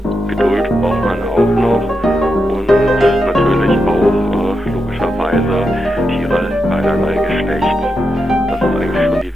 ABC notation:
X:1
M:4/4
L:1/8
Q:"Swing" 1/4=182
K:Ab
V:1 name="Upright piano"
z2 [Acf] [GBe]2 d c B | A G [EGB] d [GBe] [GBd]2 z | [Ace] c [Acf] e [FBd] B [FGc] G | [CEA]6 [cea] [Bf]- |
[K:Eb] [Bf] e f e [DFB]2 c d- | d [GBe]2 [GBe]2 f [egb] [cg]- | [cg] f g f [=EGc]2 d _e |]
V:2 name="Upright piano" clef=bass
[A,,,A,,]2 [A,CE]2 [E,,,E,,]2 [G,DE]2 | [B,,,B,,]2 [G,D]2 [E,,E,]2 [G,DE]2 | [C,,C,]2 [A,CE]2 [D,,D,F,B,]2 [E,,E,F,G,D]2 | [A,,,A,,]2 [E,A,C]2 [E,,,E,,]2 [E,A,C]2 |
[K:Eb] [E,,,E,,]2 [E,G,B,]2 [F,,,F,,]2 [D,A,B,]2 | [G,,,G,,]2 [E,G,B,]2 [G,,,G,,]2 [E,G,B,]2 | [F,,,F,,]2 [C,A,C]2 [G,,,G,,]2 [=E,B,C]2 |]